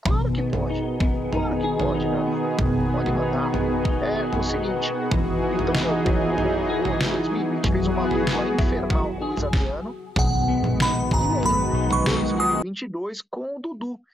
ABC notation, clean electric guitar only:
X:1
M:4/4
L:1/8
Q:1/4=95
K:B
V:1 name="Clean electric guitar"
B,, B, D B, D G D B, | B,, B, D B, D G D B, | E, B, D B, D G D B, | F, E F E F G z2 |
[B,,G] B, D G F, D B, G |]